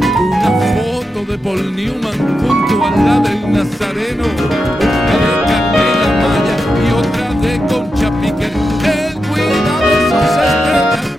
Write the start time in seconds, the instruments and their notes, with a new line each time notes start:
0.02 grand piano B5
0.15 grand piano A#5
0.32 grand piano G#5
0.44 grand piano G#2 F#3 B3 F#5
2.18 grand piano D#3 F#3 C#4
2.50 grand piano C#6
2.63 grand piano B5
2.81 grand piano A#5
2.92 grand piano A#2 G#3 D4 G#5
3.42 grand piano A#2 G#3 D4
4.18 grand piano D#2
4.37 saxophone section F3 A#3 C#4 G#4
4.48 grand piano F#3 C#4 D#4, saxophone section F#3 C#4 D#4 A#4
4.79 grand piano A#1, saxophone section A#3 D#4 F#4 C#5
5.11 grand piano F#3 C#4 D#4, saxophone section C#4 F#4 A#4 D#5
5.41 grand piano A#1, saxophone section D#4 A#4 C#5 F5
5.73 grand piano F#3 C#4 D#4, saxophone section C#4 F#4 A#4 D#5
6.04 grand piano A#1, saxophone section A#3 D#4 F#4 C#5
6.25 saxophone section F#3 C#4 D#4 G#4
6.35 grand piano F#3 C#4 D#4
6.58 saxophone section F#3 C#4 D#4 A#4
6.66 grand piano A#1 A#2
6.96 grand piano F#3 C#4 D#4
7.29 grand piano A#1
7.60 grand piano F#3 C#4 D#4
7.92 grand piano A#1
8.23 grand piano F#3 C#4 D#4
8.54 grand piano A#1
8.84 grand piano F#3 C#4 D#4
9.15 grand piano G#2
9.37 saxophone section G#3 D#4 F#4 B4
9.46 grand piano G#3 B3 F#4, saxophone section B3 F#4 G#4 C#5
9.78 grand piano D#2, saxophone section B3 F#4 G#4 D#5
10.09 grand piano G#3 B3 F#4, saxophone section D#4 G#4 B4 F5
10.41 grand piano D#2, saxophone section D#4 A#4 C#5 F#5
10.71 grand piano F#3 C#4 D#4, saxophone section D#4 A#4 C#5 F5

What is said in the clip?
una foto de Paul Newman junto a la del Nazareno, una de Carmen Amaya y otra de Concha Piquer. Él cuida de sus estrellas,